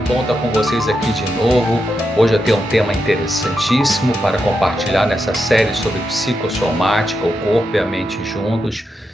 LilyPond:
<<
  \new Staff \with { instrumentName = "Grand piano" } { \time 3/4 \key a \mixolydian \tempo 4 = 124 r4 e'''16 d'''16 c'''16 <gis'' a''>4~ <gis'' a''>16~ | <gis'' a''>16 g''8 c''16 <cis'' e''>4 r4 | r4 e'''16 d'''16 d'''16 <gis'' a''>4~ <gis'' a''>16~ | <gis'' a''>16 g''8 c''16 e''4 r4 |
r2. | r2. | }
  \new Staff \with { instrumentName = "Steel-string acoustic guitar" } { \time 3/4 \key a \mixolydian <d a d' fis'>4 <d a d' fis'>8 <a d' fis'>8 <d a d' fis'>8 <a d' fis'>8 | <a, e b cis' e'>4 <e b cis' e'>8 <b cis' e'>8 <e b cis' e'>8 <b cis' e'>8 | <g, d g b d' g'>4 <g b d' g'>8 <g b d' g'>8 <g b d' g'>4 | <e, b, e gis b fis'>4 <e gis b fis'>8 <e gis b fis'>8 <e gis b fis'>4 |
<a, e b cis' e'>8 r4 <a, e b cis' e'>4.~ | <a, e b cis' e'>2. | }
  \new Staff \with { instrumentName = "Overdriven electric guitar" } { \time 3/4 \key a \mixolydian <d a d' fis'>2 <d a d' fis'>4 | <a, e a cis' a'>2 <a, e a cis' a'>4 | <g, d g b d' g'>2 <g, d g b d' g'>4 | <e, b, e gis b gis'>2 <e, b, e gis b gis'>4 |
<a, e a cis' e'>8 r4 <a, e a cis' e'>4.~ | <a, e a cis' e'>2. | }
  \new Staff \with { instrumentName = "Picked electric bass" } { \clef bass \time 3/4 \key a \mixolydian d,8 d,8 d,8 d,8 d,8 g,,8 | a,,8 a,,8 e,8 a,,8 a,,8 fis,,8 | g,,8 g,,8 g,,8 g,,8 g,,8 g,8 | e,,8 e,,8 b,,8 e,,8 e,,8 b,,8 |
a,,8 r4 a,,4.~ | a,,2. | }
  \new DrumStaff \with { instrumentName = "Drums" } \drummode { \time 3/4 <bd cymr>4 cymr4 <cymr sn>8 cymr8 | <bd cymr>4 cymr4 <cymr sn>8 cymr8 | <bd cymr>4 cymr4 <cymr sn>8 cymr8 | <bd cymr>4 cymr4 <cymr ss>8 cymr8 |
<bd cymr>4 r8 <bd cymr>8 r4 | r4 r4 r4 | }
>>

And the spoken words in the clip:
bom estar com vocês aqui de novo. Hoje eu tenho um tema interessantíssimo para compartilhar nessa série sobre psicossomática, o corpo e a mente juntos.